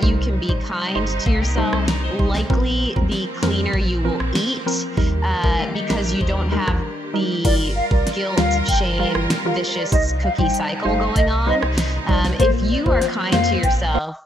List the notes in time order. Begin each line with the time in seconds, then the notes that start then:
Already playing: G3
0.02 C2 C3 G3 D#4 C5, kick
0.49 A1 G3 D#4 C5, kick
0.95 G1 G3 D#4 C5
1.26 C2 A3 F4, kick
1.42 A#3 G4
1.57 G3 D#4 C5
1.73 C2 C4 A4, cross-stick
1.88 D4 A#4, snare
2.04 D#4 C5
2.19 C2 G3 D#4 C5, kick
2.35 snare
2.50 A#1 F3 A#3 C4 A#4, kick
2.96 D#2 F3 C4 A#4, kick
3.12 snare
3.42 F2 F3 C4 A#4, snare
3.74 A#1, kick
4.04 F3 C4 A#4
4.20 A#1, cross-stick
4.35 snare
4.66 F3 C4 A#4
4.97 D#2 D#3 G3 D#4 G4 A#4, kick
5.43 C2 G3 D#4 A#4, kick
5.59 A3 F4
5.75 G3 D#4
5.90 A#1 G3 A#3 D#4 G4 A#4, snare
6.06 D4 A#4
6.21 D#2 D#4 C5, kick
6.37 D4 A#4
6.52 G3 D#4 A#4
6.68 D#2, kick, cross-stick
7.13 G3 D#4 A#4
7.44 G1 G3 F4 A#4 D5, kick, closed hi-hat, crash
7.76 F5
7.91 C2 G3 F4 A#4 D5, kick
8.07 snare, closed hi-hat
8.37 D2 G3 F4 A#4 F5, snare
8.68 G1 G5, kick, closed hi-hat
8.99 G3 F4 A#4 F5
9.15 G1, cross-stick
9.30 snare, closed hi-hat
9.45 G3 F4 A#4 F5
9.77 D5
9.92 C2 C3 G3 D#4 C5 D#5, kick, closed hi-hat
10.23 F5
10.38 A1 G3 D#4 C5 G5, kick
10.54 closed hi-hat
10.85 G1 G3 D#4 C5 F5
11.16 C2 D#5, kick, closed hi-hat
11.46 G3 D#4 C5 D#5
11.62 C2, cross-stick
11.78 snare, closed hi-hat
12.08 C2 G3 D#4 C5 D5, kick
12.25 snare
12.39 A#1 F3 A#3 C4 F4 C5, kick, closed hi-hat
12.71 D5
12.86 D#2 A#3 F4 C5, kick
13.01 snare, closed hi-hat
13.32 F2 A#3 F4 C5 F5, snare
13.63 A#1 G5, kick, closed hi-hat
13.94 A#3 F4 C5 F5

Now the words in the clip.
you can be kind to yourself, likely the cleaner you will eat uh, because you don't have the guilt, shame, vicious cookie cycle going on. Um, if you are kind to yourself